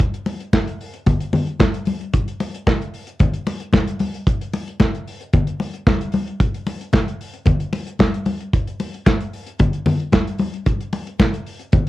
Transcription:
0.00 kick, closed hi-hat, muted conga
0.14 closed hi-hat
0.26 open hi-hat, muted conga
0.41 closed hi-hat
0.53 kick, snare, clap, high conga
0.68 closed hi-hat
0.81 open hi-hat
0.94 closed hi-hat
1.06 kick, closed hi-hat, muted conga, low conga
1.20 closed hi-hat
1.33 open hi-hat, muted conga, low conga
1.47 closed hi-hat
1.59 kick, snare, clap, high conga
1.74 closed hi-hat
1.85 open hi-hat, high conga
2.01 closed hi-hat
2.13 kick, closed hi-hat, muted conga
2.28 closed hi-hat
2.40 open hi-hat, muted conga
2.54 closed hi-hat
2.67 kick, snare, clap, high conga
2.82 closed hi-hat
2.94 open hi-hat
3.07 closed hi-hat
3.20 kick, closed hi-hat, muted conga, low conga
3.34 closed hi-hat
3.47 open hi-hat, muted conga
3.60 closed hi-hat
3.73 kick, snare, clap, high conga
3.87 closed hi-hat
3.99 open hi-hat, high conga
4.14 closed hi-hat
4.27 kick, closed hi-hat, muted conga
4.41 closed hi-hat
4.54 open hi-hat, muted conga
4.68 closed hi-hat
4.80 kick, snare, clap, high conga
4.95 closed hi-hat
5.07 open hi-hat
5.21 closed hi-hat
5.33 kick, closed hi-hat, muted conga, low conga
5.47 closed hi-hat
5.60 open hi-hat, muted conga
5.74 closed hi-hat
5.87 kick, snare, clap, high conga
6.01 closed hi-hat
6.12 open hi-hat, high conga
6.27 closed hi-hat
6.40 kick, closed hi-hat, muted conga
6.54 closed hi-hat
6.67 open hi-hat, muted conga
6.81 closed hi-hat
6.93 kick, snare, clap, high conga
7.08 closed hi-hat
7.21 open hi-hat
7.33 closed hi-hat
7.46 kick, closed hi-hat, muted conga, low conga
7.60 closed hi-hat
7.73 open hi-hat, muted conga
7.87 closed hi-hat
7.99 kick, snare, clap, high conga
8.14 closed hi-hat
8.25 open hi-hat, high conga
8.40 closed hi-hat
8.53 kick, closed hi-hat
8.67 closed hi-hat
8.80 open hi-hat, muted conga
8.94 closed hi-hat
9.06 kick, snare, clap, high conga
9.20 closed hi-hat
9.33 open hi-hat
9.46 closed hi-hat
9.59 kick, closed hi-hat, muted conga, low conga
9.73 closed hi-hat
9.86 open hi-hat, muted conga, low conga
10.00 closed hi-hat
10.12 kick, snare, clap, high conga
10.27 closed hi-hat
10.38 open hi-hat, high conga
10.54 closed hi-hat
10.66 kick, closed hi-hat, muted conga
10.81 closed hi-hat
10.93 open hi-hat, muted conga
11.07 closed hi-hat
11.20 kick, snare, clap, high conga
11.34 closed hi-hat
11.47 open hi-hat
11.59 closed hi-hat
11.72 kick, closed hi-hat, muted conga, low conga

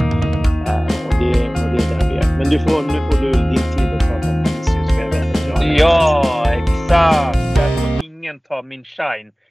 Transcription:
Already playing: D#3 D#4 A#4
0.00 D#2 A#3, mid tom
0.11 mid tom
0.22 D2 D#4, floor tom
0.33 floor tom
0.44 D#2 D#3, kick, closed hi-hat
0.66 D#2 F4, closed hi-hat
0.88 C4, snare, closed hi-hat
1.10 D#2 G#4, kick, closed hi-hat
1.32 C4, kick, closed hi-hat
1.55 D#2 F4, closed hi-hat
1.77 D#2 C4, snare, closed hi-hat
1.99 D2 F4, kick, closed hi-hat
2.21 D#2 D#3, kick, closed hi-hat
2.44 D#2 F4, closed hi-hat
2.67 C4, snare, closed hi-hat
2.89 D#2 G#4, closed hi-hat
3.11 C4, kick, closed hi-hat
3.33 D#2 F4, kick, closed hi-hat
3.56 D#2 C4, snare, closed hi-hat
3.78 D2 F4, kick, closed hi-hat
4.00 D#2 D#3, kick, closed hi-hat
4.22 D#2 F4, closed hi-hat
4.45 C4, snare, closed hi-hat
4.67 D#2 A4, kick, closed hi-hat
4.88 C4, kick, closed hi-hat
5.11 D#2 D#4, closed hi-hat
5.22 F4
5.34 D#2 C4, snare, closed hi-hat
5.56 D2 F4, kick, closed hi-hat
5.78 D#2 D#3, kick, closed hi-hat
6.00 D#2 F4, closed hi-hat
6.23 C4, snare, closed hi-hat
6.45 D#2 A4, kick, closed hi-hat
6.67 C4, kick, closed hi-hat
6.89 D#2 F4, kick, closed hi-hat
7.11 D#2 C4, snare, closed hi-hat
7.33 A#1 F4, kick, open hi-hat
7.55 C2 C3 A#3 C4 G4 A#4 D#5, kick, crash
7.77 C2 A#3 G4 D#5, closed hi-hat

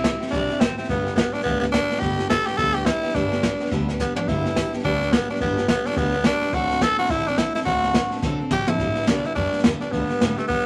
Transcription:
Already playing: E4
0.04 G3 C4 E4 G4, kick, snare, hi-hat pedal
0.20 C4 E4 G4, muted upright bass stroke, snare
0.27 D4, snare
0.32 B1 C3 G3 C4 E4 G4, kick, snare
0.49 C4 E4 G4, muted upright bass stroke, snare
0.60 A1 G3 C4 E4 G4, kick, snare, hi-hat pedal
0.77 C4 E4 G4, muted upright bass stroke, snare
0.84 snare
0.89 G1 G2 D3 G3 B3 D4 G4, kick, snare
1.05 G3 B3 D4 G4, snare
1.16 G3 B3 D4, kick, snare, hi-hat pedal
1.20 G4
1.33 G3 B3 D4 G4, muted upright bass stroke, snare
1.40 B3, snare
1.45 D2 G2 D3 G3 B3 D4 G4, kick, snare
1.60 B3 D4 G4, snare
1.64 G3
1.72 G3 B3 D4 G4, kick, snare, hi-hat pedal
1.89 G3 B3 D4 G4, muted upright bass stroke, snare
1.96 G4, snare
2.01 G1 G2 D3 G3 B3 D4 G4, kick, snare
2.18 G3 B3 D4 G4, snare
2.29 G3 B3 D4 G4 A4, kick, snare, hi-hat pedal
2.46 G3 B3 D4 G4, muted upright bass stroke, snare
2.53 snare
2.57 D2 G2 D3 G3 B3 D4 G4 A4, kick, snare
2.74 G3 B3 D4 G4, snare
2.85 G3 B3 D4 E4 G4, kick, snare, hi-hat pedal
3.02 G3 B3 D4 G4, muted upright bass stroke, snare
3.09 snare
3.14 G1 G2 D3 G3 B3 D4 G4, kick, snare
3.31 G3 B3 D4 G4, snare
3.43 G3 B3 D4 G4, kick, snare, hi-hat pedal
3.59 G3 B3 D4 G4, muted upright bass stroke, snare
3.66 snare
3.71 D2 G2 D3 G3 B3 D4 G4, kick, snare
3.88 G3 B3 D4 G4, snare
4.00 G3 B3 D4 G4, kick, snare, hi-hat pedal
4.16 B3 D4 G4, muted upright bass stroke, floor tom
4.20 G3
4.28 G1 G2 D3 G3 B3 D4 E4 G4, kick, snare
4.45 G3 B3 D4 G4, snare
4.56 G3 B3 D4 G4, kick, snare, hi-hat pedal
4.73 G3 B3 D4 G4, muted upright bass stroke, snare
4.79 snare
4.83 D2 G2 D3 G3 B3 D4 G4, kick, snare
5.00 G3 B3 D4 G4, snare
5.13 G3 B3 D4 G4, kick, snare, hi-hat pedal
5.28 G3 B3 D4 G4, muted upright bass stroke, snare
5.36 snare
5.40 G1 G2 D3 G3 B3 D4 G4, kick, snare
5.57 G3 B3 D4 G4, snare
5.68 G3 B3 D4 G4, kick, snare, hi-hat pedal
5.85 G3 B3 D4 G4, muted upright bass stroke, snare
5.91 snare
5.96 D2 G2 D3 G3 B3 D4 G4, kick, snare
6.13 G3 B3 D4 G4, snare
6.24 G3 D4 G4, kick, snare, hi-hat pedal
6.41 G3 B3 D4 G4, muted upright bass stroke, snare
6.48 snare
6.52 D2 D3 F#3 C4 D4 F#4 A4, kick, snare
6.69 C4 D4 A4, snare
6.81 F#3 C4 D4 A4, kick, snare, hi-hat pedal
6.98 C4 D4 F#4 A4, muted upright bass stroke, snare
7.04 snare
7.09 A1 D3 F#3 C4 D4 E4 A4, kick, snare
7.27 C4 D4 A4, snare
7.38 F#3 C4 D4 E4 A4, kick, snare, hi-hat pedal
7.54 C4 D4 E4 A4, muted upright bass stroke, snare
7.61 snare
7.65 D2 D3 F#3 C4 D4 F#4 A4, kick, snare
7.83 C4 D4 A4, snare
7.94 F#3 C4 D4 A4, kick, snare, hi-hat pedal
8.11 C4 D4 A4, muted upright bass stroke, snare
8.17 snare
8.22 B1 D3 F#3 C4 D4 A4, kick, snare
8.38 D4 A4, muted upright bass stroke
8.42 C4
8.51 A1 F#3 C4 D4 G4 A4, kick, hi-hat pedal, mid tom
8.66 D4 E4 A4, muted upright bass stroke, floor tom
8.70 C4
8.78 G1 G2 D3 G3 B3 D4 G4, kick, snare
8.95 G3 B3 D4 G4, muted upright bass stroke, snare
9.01 snare
9.07 B1 G2 D3 G3 B3 D4 G4, kick, snare, hi-hat pedal
9.24 G3 B3 D4 E4 G4, muted upright bass stroke, snare
9.35 F#2 G3 B3 D4 G4, kick, snare
9.52 G3 B3 D4 G4, muted upright bass stroke, snare
9.58 snare
9.64 E2 G2 D3 G3 B3 D4 G4, kick, snare, hi-hat pedal
9.81 G3 B3 D4 G4, muted upright bass stroke, snare
9.92 D2 G2 D3 G3 B3 D4 G4, kick, snare
10.09 G3 B3 D4 G4, muted upright bass stroke, snare
10.21 G2 A2 D3 G3 B3 D4 G4, kick, snare, hi-hat pedal
10.36 G3 A3 B3 D4 G4, muted upright bass stroke, snare
10.48 G2 G3 B3 D4 G4, kick, snare

